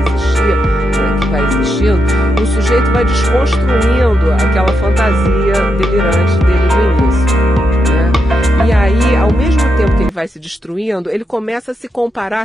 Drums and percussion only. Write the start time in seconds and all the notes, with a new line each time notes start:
0.06 cross-stick
0.35 shaker
0.64 kick
0.93 shaker
1.22 cross-stick
1.51 shaker
2.09 shaker
2.37 cross-stick
2.66 shaker
2.95 kick
3.24 shaker
3.53 cross-stick
3.81 shaker
4.39 shaker
4.68 cross-stick
4.97 shaker
5.26 kick
5.54 shaker
5.83 cross-stick
6.12 shaker
6.41 kick
6.70 shaker
6.99 kick
7.28 shaker
7.57 kick
7.86 shaker
8.14 kick, cross-stick
8.31 low woodblock
8.43 shaker
8.60 low woodblock
8.72 kick
9.01 shaker
9.30 kick
9.59 shaker
9.87 kick